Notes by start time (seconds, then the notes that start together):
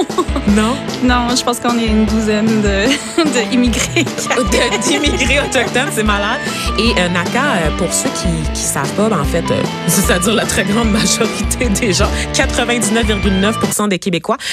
0.09 E4 G#4 B4, snare, crash
0.28 D3 A3 D4 E4 G#4 B4, kick
0.48 A2 E3 A3 E4 A4 E5, kick, snare, crash
0.72 E4 A4 E5
0.88 C3 G3 C4 E4 E5, snare, crash
0.92 A4
1.07 D3 A3 D4 E4 A4 E5, kick
1.29 E4 A4 E5, snare, crash
1.49 E4 A4 E5
1.68 E4 A4 E5, snare, crash
1.87 G3 D4 E4 G4 A4 E5, kick
2.05 A2 E3 A3 E4, kick, snare, crash
2.09 A4 E5
2.27 E4 A4 E5
2.46 C3 G3 C4 E4 A4 E5, snare, crash
2.66 D3 A3 D4 E4 A4 E5, kick
2.85 E4 A4 E5, snare, crash
3.07 E4 A4 E5
3.25 G3 D4 G4 D5 G5, snare, crash
3.46 D4 G4 D5 B5
3.65 E2 B2 E3 E4 G#4 B4, kick, crash
3.86 E2 B2 E4 G#4 B4
4.06 D3 A3 D4 A4 D5, snare, crash
4.26 D4 A4 D5
4.46 D3 A3 D4 A4 B4 D5, kick, crash
4.67 D4 A4 B4 D5
4.86 B2 F#3 B3 E4 G#4 B4, snare, crash
5.06 A#2 F3 A#3 E4 G#4 B4, kick
5.26 E2 B2 E3 E4 G#4 B4, kick, crash
5.46 E2 B2 E4 G#4 B4
5.65 D3 A3 D4 A4 D5, snare, crash
5.86 D4 A4 D5
6.05 D3 A3 D4 A4 D5 A5, kick, crash
6.28 D4 A4 D5
6.44 B2 F#3 B3 B4, snare, crash
6.49 E4 G#4 E5
6.66 A#2 F3 A#3 E4 G#4 B4 D5, kick
6.85 A2 E3 A3 E4 A4 B4, kick, crash
6.89 E5
7.05 A2 E3 E4 A4 E5
7.25 G2 D3 G3 D4 G4 D5, snare, crash
7.47 D4 E4 G4 D5
7.64 G3 D4 G4 D5, kick, crash
7.68 D4
7.83 D4 G4 D5
7.89 E4
8.04 E3 B3 E4 A4 E5, snare, crash
8.23 D#3 A#3 D#4 E4 A4 E5, kick
8.43 A2 E3 A3 E4 A4 E5, kick, crash
8.63 A2 E3 E4 A4 E5
8.83 G2 D3 G3 D4 G4 D5, snare, crash
9.05 D4 G4 D5
9.22 C3 G3 C4 G4 C5, kick, crash
9.41 C4 G4 C5
9.46 B4
9.61 E3 B3 E4 B4, snare, crash
9.66 B3 E4 A4
9.82 B3 E4 B4
10.02 E2 E4 G#4 B4 D5, kick, crash
10.06 B2 E3
10.22 E2 B2 E4 G#4 B4 E5
10.43 D3 A3 D4 A4 D5 A5, snare, crash
10.64 D4 A4 D5 B5
10.84 D3 A3 D4 A4 D5 D6, kick, crash
11.04 D4 A4 D5
11.24 B2 F#3 B3 E4 G#4 B4, snare, crash
11.44 A#2 F3 A#3 E4 G#4 B4, kick
11.64 E2 B2 E3 E4 G#4 B4, kick, crash
11.83 E2 B2 E4 G#4 B4
12.03 D3 A3 D4 A4 D5, snare, crash
12.25 D4 A4 D5
12.43 D3 A3 D4, kick, crash
12.47 D4 A4 D5
12.67 D4 A4 D5
12.83 B2 F#3 B3 G#4 B4 E5 B5, snare, crash
13.03 A#2 F3 A#3 G#4 B4 E5 D6, kick
13.23 A2 E3 A3 E4 A4 E5 G5, kick, crash
13.43 A2 E3 E4 A4 D5 E5
13.63 G2 D3 G3 D4 G4 D5 B5, snare, crash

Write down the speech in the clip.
Non? Non, je pense qu'on est une douzaine de, d'immigrés. D'immigrés autochtones, c'est malade. Et euh, Naka, euh, pour ceux qui qui savent pas, ben, en fait, euh, c'est-à-dire la très grande majorité des gens, 99,9% des Québécois.